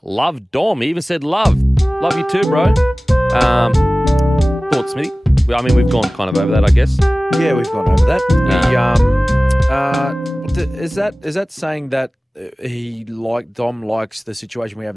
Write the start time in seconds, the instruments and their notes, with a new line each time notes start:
1.45 upright bass C2, kick, closed hi-hat
1.77 flugelhorn G4, kick, closed hi-hat
2.11 cross-stick, closed hi-hat
2.42 tine electric piano E3 C4 D4 B4, flugelhorn A4, closed hi-hat
2.65 upright bass C2, kick
2.76 flugelhorn B4, kick, closed hi-hat
2.98 closed hi-hat
3.08 upright bass B1, flugelhorn C5, kick, closed hi-hat
3.30 closed hi-hat
3.41 upright bass B1, cross-stick, closed hi-hat
3.73 upright bass G1, flugelhorn A4, kick, closed hi-hat
4.04 upright bass C2, tine electric piano E3 C4 D4 D5, closed hi-hat
4.38 flugelhorn G4, kick, closed hi-hat
4.62 flugelhorn G4
4.73 cross-stick, closed hi-hat
5.04 closed hi-hat
5.26 upright bass C2, kick
5.37 kick, closed hi-hat
5.58 closed hi-hat
5.67 upright bass B1, tine electric piano E3 C4 D4 B4, kick, closed hi-hat
5.91 closed hi-hat
6.03 cross-stick, closed hi-hat
6.32 tine electric piano E3 C4 D4 B4, closed hi-hat
6.55 kick
6.67 upright bass C2, kick, closed hi-hat
6.99 flugelhorn G4, kick, closed hi-hat
7.30 tine electric piano E3 C4 D4 B4, cross-stick, closed hi-hat
7.64 flugelhorn A4, closed hi-hat
7.87 upright bass C2, kick
7.98 flugelhorn B4, kick, closed hi-hat
8.19 closed hi-hat
8.28 upright bass B1, tine electric piano E3 C4 D4 E4, kick, closed hi-hat
8.33 flugelhorn C5
8.51 closed hi-hat
8.62 upright bass B1, cross-stick, closed hi-hat
8.95 upright bass G1, kick, closed hi-hat
8.99 flugelhorn C5
9.28 upright bass C2, closed hi-hat
9.60 kick, closed hi-hat
9.91 tine electric piano E3 C4 D4 C5, cross-stick, closed hi-hat
10.26 closed hi-hat
10.48 upright bass C2, kick, closed hi-hat
10.59 kick, closed hi-hat
10.91 upright bass B1, tine electric piano E3 C4 D4 B4, closed hi-hat
11.00 tine electric piano C5
11.12 closed hi-hat
11.23 closed hi-hat
11.57 closed hi-hat
11.78 snare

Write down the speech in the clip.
Love Dom. He even said love. Love you too, bro. Um, thoughts, Smithy? Well, I mean, we've gone kind of over that, I guess. yeah, we've gone over that. We uh, um, uh, is that is that saying that uh, he like Dom likes the situation we have